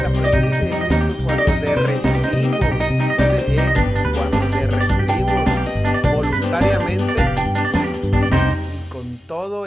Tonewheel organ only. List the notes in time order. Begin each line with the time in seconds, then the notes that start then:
Already playing: D#4 G4 C5
3.75 B3 B4
8.33 D#4 G4 C5